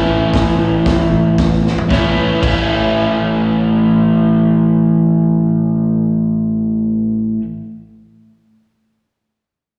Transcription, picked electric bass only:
0.07 A1
0.34 A1
0.57 A1
0.86 A1
1.11 A1
1.38 A1
1.91 A1
2.43 A1

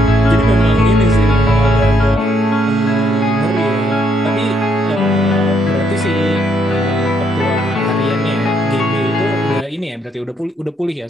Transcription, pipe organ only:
Already playing: A3 C#4 G#4
2.18 A2 A3 C#4 G#4
4.96 G2 E3 B3 B4
7.75 A2 C#4 G#4

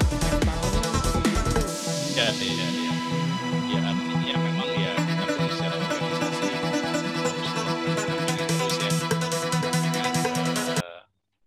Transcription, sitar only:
0.01 E3
0.11 D4
0.21 E3
0.32 D4
0.42 E3
0.52 E3
0.63 B3
0.73 E3
0.83 E3
0.94 C4
1.04 E3
1.25 E3
1.35 A3
1.45 E3
1.56 E3
4.97 D4
5.07 E3
5.18 E3
5.28 D4
5.38 E3
5.49 E3
5.69 E3
5.80 E3
5.90 D4
6.01 E3
6.11 E3
6.21 D4
6.32 E3
6.42 D4
6.52 E3
6.63 E3
6.73 D4
6.83 E3
6.94 D4
7.04 E3
7.14 E3
7.25 B3
7.35 E3
7.45 E3
7.56 A3
7.66 E3
7.87 E3
7.97 G#3
8.07 E3
8.18 E3
8.28 B3
8.38 E3
8.49 E3
8.59 B3
8.70 E3
8.80 E3
9.01 E3
9.11 E3
9.21 B3
9.32 E3
9.42 E3
9.52 B3
9.63 E3
9.73 B3
9.83 E3
9.94 E3
10.04 B3
10.14 E3
10.25 B3
10.35 E3
10.45 E3
10.56 G#3
10.66 E3
10.76 E3

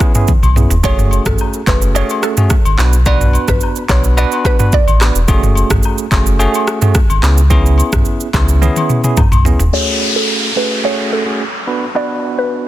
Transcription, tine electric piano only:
Already playing: B3 C#4 E4 G#4
0.15 B3 C#4 E4 G#4
0.56 B3 C#4 E4 G#4
0.84 A3 C#4 F#4 G#4
1.67 A3 C#4 F#4 G#4
1.95 A3 C#4 F#4 G#4
2.37 A3 C#4 F#4 G#4
2.78 B3 D4 F#4 B4
3.06 B3 D4 F#4 B4
3.89 B3 D4 F#4 B4
4.17 B3 D4 F#4 B4
4.59 B3 D4 F#4 B4
5.00 B3 D4 F#4 B4
5.28 A3 C#4 F#4 G#4
6.11 A3 C#4 F#4 G#4
6.39 A3 C#4 F#4 G#4
6.81 A3 C#4 F#4 G#4
7.23 B3 C#4 E4 G#4
7.50 B3 C#4 E4 G#4
8.34 B3 C#4 E4 G#4
8.62 B3 C#4 E4 G#4
9.04 B3 C#4 E4 G#4
9.45 B3 C#4 E4 G#4
9.73 A3 C#4 F#4 G#4
10.56 A3 C#4 F#4 G#4
10.84 A3 C#4 F#4 G#4
11.26 A3 C#4 F#4 G#4
11.67 B3 D4 F#4 B4
11.95 B3 D4 F#4 B4

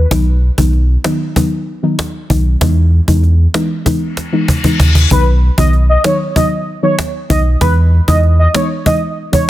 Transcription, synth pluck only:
0.11 D#3 F#3 B3 D#4
0.58 D#3 F#3 B3 D#4
1.05 D#3 F#3 B3 D#4
1.36 D#3 F#3 B3 D#4
1.83 D#3 F#3 B3 D#4
2.30 D#3 F#3 B3 D#4
2.61 E3 G#3 B3 D#4
3.08 E3 G#3 B3 D#4
3.54 E3 G#3 B3 D#4
3.85 E3 G#3 B3 D#4
4.33 E3 G#3 B3 D#4
4.64 E3 G#3 B3 D#4
5.11 D#3 F#3 B3 D#4
5.58 D#3 F#3 B3 D#4
6.04 D#3 F#3 B3 D#4
6.36 D#3 F#3 B3 D#4
6.83 D#3 F#3 B3 D#4
7.29 D#3 F#3 B3 D#4
7.61 E3 G#3 B3 D#4
8.07 E3 G#3 B3 D#4
8.54 E3 G#3 B3 D#4
8.85 E3 G#3 B3 D#4
9.32 E3 G#3 B3 D#4

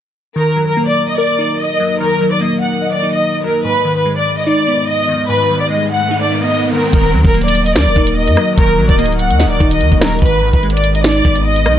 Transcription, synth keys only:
0.36 D#3
0.56 F#3
0.77 A#3
1.18 A#4
1.39 D#4
1.80 F#3
2.00 D#3
2.21 F#3
2.41 A#3
2.81 D#5
3.03 D#4
3.44 F#3
3.64 G#2
3.85 D#3
4.05 G#3
4.47 D#4
4.67 B3
5.08 D#3
5.29 G#2
5.50 D#3
5.70 G#3
6.11 D#4
6.32 B3
6.73 D#3
6.93 D#3
7.14 F#3
7.34 A#3
7.76 A#4
7.96 D#4
8.37 F#3
8.58 D#3
8.79 F#3
8.99 A#3
9.39 D#5
9.60 D#4
10.02 F#3
10.22 G#2
10.42 D#3
10.63 G#3
11.04 D#4
11.25 B3
11.66 D#3

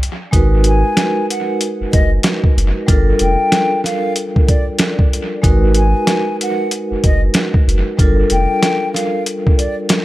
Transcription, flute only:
0.67 G#5
1.30 F#5
1.92 D#5
3.21 G5
3.84 F5
4.47 D5
5.77 G#5
6.42 F#5
7.04 D#5
8.31 G5
8.93 F5
9.57 D5

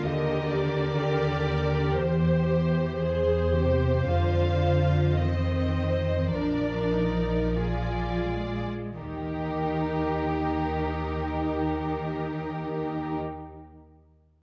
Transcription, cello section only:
0.04 D3
1.99 E3
3.53 C3
4.07 D3
5.17 D#3
6.33 F3
8.28 G#3
8.98 D#3

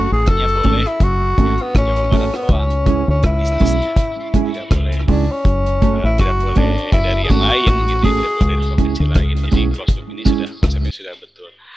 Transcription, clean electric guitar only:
0.64 A3 C#4 F#4 A4
1.38 A3 C#4 F#4 A4
2.11 A3 C#4 F#4 A4
2.33 muted clean electric guitar stroke
2.86 G#3 C#4 E4 G#4
3.60 G#3 C#4 E4 G#4
4.34 G#3 C#4 E4 G#4
5.08 G#3 C#4 E4 G#4
5.82 A3 C#4 F#4 A4
6.56 A3 C#4 F#4 A4
7.30 A3 C#4 F#4 A4
8.03 A3 C#4 F#4 A4
8.78 G#3 C#4 E4 G#4
9.52 G#3 C#4 E4 G#4
10.25 G#3 C#4 E4 G#4

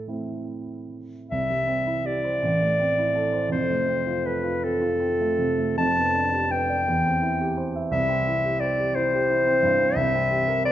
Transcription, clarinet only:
1.31 E5
2.06 D5
3.52 C5
4.26 B4
4.64 A4
5.78 A5
6.51 G5
7.92 E5
8.60 D5
8.95 C5
9.96 E5
10.65 D5

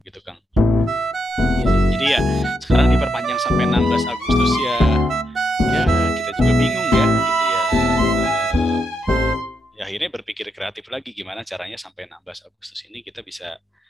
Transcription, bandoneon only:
0.87 E5
1.14 F#5
1.66 E5
2.06 G#5
2.44 F#5
2.71 E5
3.24 D5
5.10 E5
5.36 F#5
5.88 E5
6.33 F#5
6.41 E5
9.09 C5

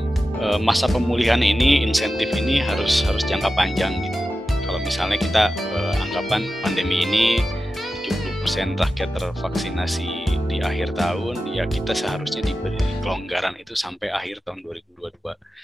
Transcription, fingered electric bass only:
0.00 D2
0.35 muted fingered electric bass stroke
0.52 F2
0.88 E2
1.24 D2
1.60 D2
2.15 muted fingered electric bass stroke
2.33 D2
2.87 D2
3.41 C2
3.96 F#2
4.49 C2
5.21 E2
5.76 G2
6.12 muted fingered electric bass stroke
6.30 C3
6.66 muted fingered electric bass stroke
6.84 G2
7.21 muted fingered electric bass stroke
7.38 G1
7.93 muted fingered electric bass stroke
8.11 G1
8.66 G2
8.82 C2
9.19 A#1
9.74 E2
10.27 D2
11.00 F#2
11.54 A1
12.08 D3
12.44 muted fingered electric bass stroke
12.63 A1
12.80 G1

